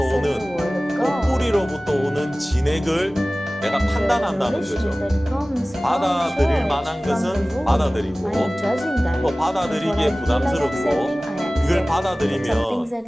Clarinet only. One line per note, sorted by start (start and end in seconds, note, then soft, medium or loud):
0.00 0.24 A5 loud
0.25 0.61 G5 medium
0.59 1.04 D5 medium
1.05 1.56 E5 medium
1.55 2.84 F#5 medium
3.17 3.61 D5 loud
3.62 4.08 E5 loud
4.10 4.25 D5 medium
4.44 5.38 B4 medium
5.76 6.23 F5 loud
6.22 6.72 G5 loud
6.71 7.06 F5 medium
7.04 8.01 C5 medium
8.34 8.78 E5 loud
8.80 9.19 F#5 loud
9.23 9.32 F#5 medium
9.30 9.62 E5 medium
9.63 10.11 E5 medium
10.10 10.61 F#5 loud
10.59 10.94 E5 medium
10.92 11.39 D5 medium
11.39 11.90 E5 medium
11.88 12.65 D5 medium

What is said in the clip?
오는 또. 뿌리로부터 오는 진액을 내가 판단한다는 거죠. 받아들일 만한 것은 받아들이고. 또 받아들이기에 부담스럽고. 이걸 받아들이면